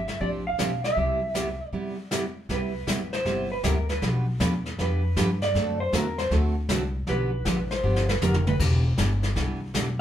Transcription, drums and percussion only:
0.08 snare soft
0.20 brush sweep soft
0.20 kick soft
0.59 snare medium
0.59 hi-hat pedal medium
0.84 snare soft
0.97 brush sweep soft
0.97 kick soft
1.35 snare medium
1.35 hi-hat pedal medium
1.73 brush sweep soft
1.73 kick soft
2.11 snare medium
2.11 hi-hat pedal medium
2.49 brush sweep soft
2.49 kick soft
2.49 snare soft
2.87 kick soft
2.87 snare medium
2.87 hi-hat pedal medium
3.13 snare soft
3.25 brush sweep soft
3.25 kick soft
3.25 snare soft
3.64 kick soft
3.64 snare medium
3.64 hi-hat pedal medium
3.89 snare soft
4.02 brush sweep soft
4.02 kick soft
4.02 snare soft
4.40 kick soft
4.40 snare medium
4.40 hi-hat pedal medium
4.66 snare soft
4.78 brush sweep soft
4.78 kick soft
4.78 snare soft
5.17 kick soft
5.17 snare medium
5.17 hi-hat pedal medium
5.42 snare soft
5.55 brush sweep medium
5.55 kick soft
5.55 snare soft
5.93 kick soft
5.93 snare medium
5.93 hi-hat pedal medium
6.18 snare soft
6.31 brush sweep soft
6.31 kick soft
6.31 snare soft
6.69 kick soft
6.69 snare medium
6.69 hi-hat pedal medium
7.07 brush sweep soft
7.07 kick soft
7.07 snare soft
7.45 kick soft
7.45 snare medium
7.45 hi-hat pedal medium
7.71 snare soft
7.96 snare medium
8.09 snare medium
8.22 hi-hat pedal medium
8.22 mid tom medium
8.34 mid tom medium
8.47 mid tom medium
8.60 brush sweep soft
8.60 kick medium
8.60 snare soft
8.60 crash medium
8.98 kick soft
8.98 snare medium
8.98 hi-hat pedal medium
9.23 snare soft
9.36 brush sweep soft
9.36 kick soft
9.36 snare soft
9.74 kick soft
9.74 snare medium
9.74 hi-hat pedal medium

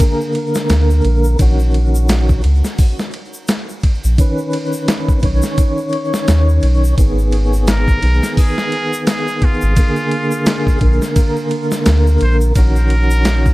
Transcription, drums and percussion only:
0.00 kick loud
0.00 ride medium
0.00 shaker medium
0.21 shaker soft
0.35 ride medium
0.55 snare medium
0.55 shaker medium
0.69 snare loud
0.69 ride medium
0.69 shaker medium
0.90 shaker soft
1.05 ride medium
1.24 shaker medium
1.39 kick loud
1.39 ride medium
1.39 shaker medium
1.59 shaker soft
1.74 ride medium
1.95 shaker medium
2.09 snare loud
2.09 ride medium
2.09 shaker medium
2.29 kick medium
2.29 shaker soft
2.44 ride medium
2.64 snare soft
2.64 shaker medium
2.79 kick loud
2.79 open hi-hat medium
2.79 shaker medium
2.99 snare soft
2.99 shaker soft
3.14 ride medium
3.33 shaker medium
3.48 snare loud
3.48 ride medium
3.48 shaker medium
3.69 shaker soft
3.83 kick medium
3.83 ride medium
4.04 shaker medium
4.18 kick loud
4.18 ride medium
4.18 shaker medium
4.38 shaker soft
4.53 ride medium
4.73 shaker medium
4.88 snare loud
4.88 ride medium
4.88 shaker medium
5.09 kick medium
5.09 shaker soft
5.23 kick medium
5.23 ride medium
5.42 snare soft
5.42 shaker medium
5.58 kick loud
5.58 ride medium
5.58 shaker medium
5.78 shaker soft
5.93 ride medium
6.14 snare medium
6.14 shaker medium
6.28 snare loud
6.28 ride medium
6.28 shaker medium
6.49 shaker soft
6.63 ride medium
6.84 shaker medium
6.98 kick loud
6.98 ride medium
6.98 shaker medium
7.19 shaker soft
7.32 ride medium
7.53 shaker medium
7.67 snare loud
7.67 ride medium
7.67 shaker medium
7.88 kick medium
7.88 shaker soft
8.02 ride medium
8.23 snare soft
8.23 shaker medium
8.37 kick loud
8.37 open hi-hat medium
8.37 shaker medium
8.58 snare medium
8.58 shaker soft
8.72 ride medium
8.93 shaker medium
9.07 snare loud
9.07 ride medium
9.07 shaker medium
9.28 shaker soft
9.42 kick medium
9.42 ride medium
9.61 shaker medium
9.76 kick loud
9.76 ride medium
9.76 shaker medium
9.96 shaker soft
10.11 ride medium
10.31 shaker medium
10.46 snare loud
10.46 ride medium
10.46 shaker medium
10.67 kick medium
10.67 shaker soft
10.81 kick medium
10.81 ride medium
11.02 snare soft
11.02 shaker medium
11.16 kick loud
11.16 ride medium
11.16 shaker medium
11.36 shaker soft
11.51 ride medium
11.71 snare medium
11.71 shaker medium
11.86 snare loud
11.86 ride medium
11.86 shaker medium
12.07 shaker soft
12.21 ride medium
12.41 shaker medium
12.55 kick loud
12.55 ride medium
12.55 shaker medium
12.76 shaker soft
12.90 ride medium
13.11 shaker medium
13.25 snare loud
13.25 ride medium
13.25 shaker medium
13.46 kick medium
13.46 shaker soft

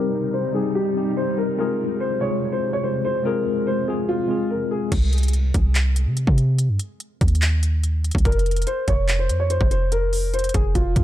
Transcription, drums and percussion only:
4.92 kick loud
4.92 closed hi-hat medium
4.92 crash loud
5.13 closed hi-hat soft
5.18 closed hi-hat soft
5.23 closed hi-hat medium
5.28 closed hi-hat medium
5.33 closed hi-hat medium
5.54 kick medium
5.54 closed hi-hat medium
5.75 clap loud
5.75 closed hi-hat medium
5.96 closed hi-hat medium
6.17 closed hi-hat medium
6.27 kick medium
6.38 closed hi-hat medium
6.59 closed hi-hat medium
6.79 closed hi-hat medium
7.00 closed hi-hat medium
7.21 kick medium
7.21 closed hi-hat medium
7.28 closed hi-hat medium
7.35 closed hi-hat medium
7.42 clap loud
7.42 closed hi-hat medium
7.63 closed hi-hat medium
7.84 closed hi-hat medium
8.04 closed hi-hat medium
8.11 kick medium
8.11 closed hi-hat medium
8.18 closed hi-hat medium
8.25 kick loud
8.25 closed hi-hat medium
8.32 closed hi-hat medium
8.39 closed hi-hat medium
8.46 closed hi-hat soft
8.51 closed hi-hat soft
8.56 closed hi-hat medium
8.62 closed hi-hat medium
8.67 closed hi-hat medium
8.88 kick medium
8.88 closed hi-hat medium
9.09 clap loud
9.09 closed hi-hat medium
9.29 closed hi-hat medium
9.50 closed hi-hat medium
9.61 kick loud
9.71 closed hi-hat medium
9.92 closed hi-hat medium
10.13 open hi-hat medium
10.34 closed hi-hat soft
10.39 closed hi-hat soft
10.44 closed hi-hat medium
10.49 closed hi-hat medium
10.54 kick medium
10.54 closed hi-hat medium
10.75 kick medium
10.75 closed hi-hat medium
10.96 kick medium
10.96 closed hi-hat medium

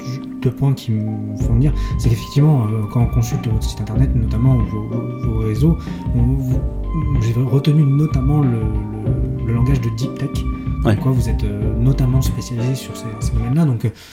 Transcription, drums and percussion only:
1.40 kick loud
1.40 closed hi-hat loud
1.72 closed hi-hat medium
1.72 tambourine medium
1.91 kick medium
2.04 snare loud
2.04 closed hi-hat loud
2.36 closed hi-hat medium
2.36 tambourine medium
2.55 closed hi-hat medium
2.69 closed hi-hat medium
3.00 kick medium
3.00 closed hi-hat medium
3.00 tambourine medium
3.32 snare loud
3.32 closed hi-hat loud
3.51 kick loud
3.51 closed hi-hat medium
3.64 closed hi-hat medium
3.64 tambourine medium
3.96 kick loud
3.96 closed hi-hat loud
4.28 closed hi-hat medium
4.28 tambourine medium
4.46 kick medium
4.60 snare loud
4.60 closed hi-hat loud
4.91 closed hi-hat medium
4.91 tambourine medium
5.10 closed hi-hat medium
5.23 kick loud
5.23 closed hi-hat medium
5.42 snare soft
5.55 kick loud
5.55 closed hi-hat medium
5.55 tambourine medium
5.87 snare loud
5.87 closed hi-hat loud
6.06 kick loud
6.06 closed hi-hat medium
6.19 kick medium
6.19 closed hi-hat medium
6.19 tambourine medium
6.51 kick loud
6.51 closed hi-hat loud
6.83 closed hi-hat medium
6.83 tambourine medium
7.02 kick medium
7.15 snare loud
7.15 closed hi-hat loud
7.47 closed hi-hat medium
7.47 tambourine medium
7.66 closed hi-hat medium
7.79 closed hi-hat medium
8.11 kick medium
8.11 closed hi-hat medium
8.11 tambourine medium
8.43 snare loud
8.43 closed hi-hat loud
8.61 kick loud
8.61 closed hi-hat medium
8.75 closed hi-hat medium
8.75 tambourine medium
9.06 kick loud
9.06 closed hi-hat loud
9.38 closed hi-hat medium
9.38 tambourine medium
9.57 kick loud
9.70 snare loud
9.70 closed hi-hat loud
10.02 closed hi-hat medium
10.02 tambourine medium
10.21 closed hi-hat medium
10.34 kick loud
10.34 closed hi-hat medium
10.53 snare soft
10.66 kick medium
10.66 closed hi-hat medium
10.66 tambourine medium
10.98 snare loud
10.98 closed hi-hat loud
11.16 kick loud
11.16 closed hi-hat medium
11.30 kick medium
11.30 closed hi-hat medium
11.30 tambourine medium
11.50 closed hi-hat soft
11.62 kick loud
11.62 closed hi-hat loud
11.94 closed hi-hat medium
11.94 tambourine medium
12.12 kick loud
12.26 snare loud
12.26 closed hi-hat loud
12.57 closed hi-hat medium
12.57 tambourine medium
12.76 closed hi-hat medium
12.90 closed hi-hat medium
13.21 kick loud
13.21 closed hi-hat medium
13.21 tambourine medium

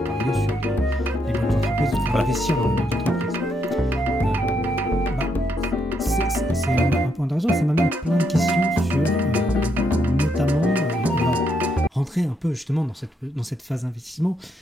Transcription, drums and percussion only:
0.06 high bongo soft
0.06 high timbale medium
0.20 high bongo medium
0.20 high timbale medium
0.20 claves medium
0.49 high bongo medium
0.49 high timbale medium
0.63 high bongo soft
0.63 high timbale medium
0.63 claves medium
0.77 high bongo soft
0.77 low bongo medium
0.92 high bongo soft
0.92 high timbale medium
1.06 high bongo medium
1.06 high timbale medium
1.06 claves medium
1.20 high bongo soft
1.34 high bongo medium
1.34 high timbale medium
1.63 high bongo medium
1.63 high timbale medium
1.63 claves medium
1.78 high bongo soft
1.78 high timbale medium
1.92 high bongo soft
1.92 low bongo medium
2.06 high bongo soft
2.06 high timbale medium
2.06 claves medium
2.21 high bongo medium
2.35 high bongo soft
2.35 high timbale medium
2.49 high bongo medium
2.49 high timbale medium
2.49 claves medium
2.63 high bongo medium
2.77 low bongo medium
2.77 high timbale medium
2.92 low bongo medium
2.92 high timbale medium
2.92 claves medium
3.06 low bongo medium
3.06 low timbale medium
3.21 low bongo medium
3.21 high timbale medium
3.34 high bongo medium
3.34 high timbale medium
3.34 claves medium
3.50 high bongo soft
3.63 high bongo medium
3.63 high timbale medium
3.92 high bongo medium
3.92 high timbale medium
3.92 claves medium
4.06 high bongo soft
4.06 high timbale medium
4.20 high bongo soft
4.20 low bongo medium
4.34 high bongo soft
4.34 high timbale medium
4.34 claves medium
4.48 high bongo medium
4.63 high bongo soft
4.63 high timbale medium
4.78 high bongo medium
4.78 high timbale medium
4.78 claves medium
5.06 high bongo medium
5.06 high timbale medium
5.20 high bongo soft
5.20 high timbale medium
5.20 claves medium
5.35 high bongo soft
5.35 low bongo medium
5.50 high bongo soft
5.50 high timbale medium
5.63 high bongo medium
5.63 high timbale medium
5.63 claves medium
5.79 high bongo soft
5.92 high bongo medium
5.92 high timbale medium
6.21 high bongo medium
6.21 high timbale medium
6.21 claves medium
6.35 high bongo soft
6.35 high timbale medium
6.50 high bongo soft
6.50 low bongo medium
6.63 high bongo soft
6.63 high timbale medium
6.63 claves medium
6.77 high bongo medium
6.77 high timbale medium
6.77 claves loud
6.92 high bongo loud
6.92 high timbale medium
6.92 claves medium
7.48 high bongo medium
7.48 high timbale medium
7.48 claves medium
7.77 high bongo medium
7.77 high timbale medium
7.77 claves medium
7.92 high bongo medium
7.92 high timbale medium
7.92 claves medium
7.92 maracas medium
8.06 high bongo soft
8.06 maracas soft
8.20 high bongo medium
8.20 high timbale medium
8.20 maracas medium
8.35 maracas soft
8.48 high bongo medium
8.48 high timbale loud
8.48 claves medium
8.48 maracas medium
8.62 high bongo soft
8.62 high timbale medium
8.62 maracas soft
8.76 high bongo soft
8.76 low bongo medium
8.76 low timbale medium
8.76 maracas medium
8.90 high bongo soft
8.90 high timbale medium
8.90 claves medium
8.90 maracas soft
9.05 high bongo medium
9.05 maracas medium
9.19 high bongo soft
9.19 high timbale medium
9.19 maracas soft
9.34 high bongo medium
9.34 high timbale medium
9.34 claves medium
9.34 maracas medium
9.50 maracas soft
9.62 high bongo medium
9.62 high timbale medium
9.62 maracas medium
9.77 high bongo soft
9.77 high timbale medium
9.77 claves medium
9.77 maracas soft
9.91 high bongo soft
9.91 low bongo medium
9.91 low timbale medium
9.91 maracas medium
10.04 high bongo soft
10.04 high timbale medium
10.04 maracas soft
10.19 high bongo medium
10.19 high timbale loud
10.19 claves medium
10.19 maracas medium
10.34 high bongo soft
10.34 maracas soft
10.48 high bongo medium
10.48 high timbale medium
10.48 maracas medium
10.63 maracas soft
10.76 high bongo medium
10.76 high timbale loud
10.76 claves medium
10.76 maracas medium
10.90 high bongo soft
10.90 high timbale medium
10.90 maracas soft
11.04 high bongo soft
11.04 low bongo medium
11.04 low timbale medium
11.04 maracas medium
11.17 high bongo soft
11.17 high timbale medium
11.17 claves medium
11.17 maracas soft
11.33 high bongo medium
11.33 maracas medium
11.47 high bongo soft
11.47 high timbale medium
11.47 maracas soft
11.60 high bongo medium
11.60 high timbale medium
11.60 claves medium
11.60 maracas medium
11.78 maracas soft

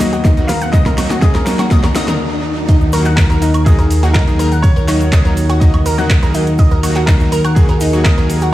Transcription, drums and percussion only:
0.00 snare medium
0.00 open hi-hat loud
0.00 shaker medium
0.13 closed hi-hat medium
0.13 shaker soft
0.25 kick loud
0.25 snare medium
0.25 closed hi-hat medium
0.25 shaker medium
0.37 closed hi-hat soft
0.37 shaker soft
0.49 snare medium
0.49 open hi-hat loud
0.49 shaker loud
0.61 closed hi-hat soft
0.61 shaker soft
0.73 kick loud
0.73 snare medium
0.73 closed hi-hat medium
0.73 shaker medium
0.86 kick medium
0.86 snare medium
0.86 closed hi-hat soft
0.86 high conga medium
0.86 shaker soft
0.98 snare medium
0.98 open hi-hat loud
0.98 high woodblock medium
0.98 shaker medium
1.10 snare medium
1.10 closed hi-hat soft
1.10 shaker soft
1.22 kick loud
1.22 snare medium
1.22 closed hi-hat medium
1.22 shaker medium
1.35 snare medium
1.35 shaker soft
1.46 snare medium
1.46 open hi-hat medium
1.46 shaker medium
1.59 snare medium
1.59 closed hi-hat medium
1.59 high woodblock medium
1.59 shaker soft
1.71 kick loud
1.71 snare loud
1.71 closed hi-hat medium
1.71 shaker medium
1.83 snare medium
1.83 closed hi-hat soft
1.83 mid tom medium
1.83 high conga medium
1.83 high woodblock medium
1.83 shaker soft
1.95 snare loud
1.95 open hi-hat loud
1.95 shaker medium
2.08 snare medium
2.08 closed hi-hat medium
2.08 mid tom medium
2.08 shaker soft
2.68 kick loud
2.68 closed hi-hat medium
2.68 ride medium
2.68 shaker soft
2.81 shaker soft
2.92 open hi-hat loud
2.92 ride medium
2.92 high woodblock medium
2.92 shaker loud
3.05 clap soft
3.05 closed hi-hat medium
3.05 shaker soft
3.17 kick loud
3.17 snare loud
3.17 clap loud
3.17 closed hi-hat medium
3.17 open hi-hat medium
3.17 shaker soft
3.30 closed hi-hat soft
3.30 shaker soft
3.42 open hi-hat medium
3.42 ride medium
3.42 shaker loud
3.54 closed hi-hat medium
3.54 high woodblock medium
3.54 shaker soft
3.66 kick loud
3.66 closed hi-hat medium
3.66 ride medium
3.66 shaker medium
3.79 snare soft
3.79 closed hi-hat soft
3.79 shaker soft
3.90 open hi-hat loud
3.90 ride medium
3.90 shaker loud
4.03 closed hi-hat medium
4.03 shaker soft
4.14 kick loud
4.14 snare loud
4.14 clap loud
4.14 closed hi-hat medium
4.14 ride medium
4.14 shaker soft
4.27 closed hi-hat soft
4.27 shaker soft
4.39 open hi-hat medium
4.39 ride medium
4.39 shaker medium
4.52 closed hi-hat medium
4.52 shaker soft
4.64 kick loud
4.64 closed hi-hat medium
4.64 ride medium
4.64 shaker medium
4.77 shaker soft
4.88 clap soft
4.88 open hi-hat loud
4.88 ride medium
4.88 high woodblock medium
4.88 shaker medium
5.01 closed hi-hat soft
5.01 shaker soft
5.12 kick loud
5.12 snare loud
5.12 clap loud
5.12 closed hi-hat medium
5.12 ride medium
5.12 shaker medium
5.25 closed hi-hat soft
5.25 shaker soft
5.37 open hi-hat medium
5.37 ride medium
5.37 shaker medium
5.49 closed hi-hat medium
5.49 ride soft
5.49 high woodblock medium
5.49 shaker soft
5.61 kick loud
5.61 closed hi-hat medium
5.61 ride medium
5.61 shaker soft
5.74 closed hi-hat soft
5.74 mid tom medium
5.74 ride soft
5.74 high woodblock medium
5.74 shaker soft
5.86 open hi-hat loud
5.86 ride medium
5.86 shaker loud
5.98 closed hi-hat medium
5.98 mid tom medium
5.98 shaker soft
6.10 kick loud
6.10 snare loud
6.10 clap loud
6.10 closed hi-hat medium
6.10 ride medium
6.10 shaker medium
6.22 snare soft
6.22 closed hi-hat soft
6.22 shaker soft
6.34 open hi-hat medium
6.34 ride medium
6.34 shaker medium
6.47 closed hi-hat medium
6.47 shaker soft
6.58 kick loud
6.58 closed hi-hat medium
6.58 ride medium
6.58 shaker medium
6.71 shaker soft
6.83 open hi-hat loud
6.83 ride medium
6.83 high woodblock medium
6.83 shaker loud
6.95 clap soft
6.95 closed hi-hat soft
6.95 shaker soft
7.08 kick loud
7.08 snare loud
7.08 clap loud
7.08 closed hi-hat medium
7.08 open hi-hat medium
7.08 shaker medium
7.20 closed hi-hat soft
7.20 shaker soft
7.32 open hi-hat medium
7.32 ride medium
7.32 shaker medium
7.45 closed hi-hat medium
7.45 high woodblock medium
7.45 shaker soft
7.56 kick loud
7.56 closed hi-hat medium
7.56 ride medium
7.56 shaker medium
7.68 snare soft
7.68 closed hi-hat soft
7.68 shaker soft
7.80 open hi-hat loud
7.80 ride medium
7.80 shaker loud
7.93 closed hi-hat medium
7.93 shaker soft
8.05 kick loud
8.05 snare loud
8.05 clap loud
8.05 closed hi-hat medium
8.05 ride medium
8.05 shaker medium
8.18 closed hi-hat soft
8.18 shaker soft
8.30 open hi-hat loud
8.30 ride medium
8.30 shaker medium
8.41 closed hi-hat soft
8.41 shaker soft

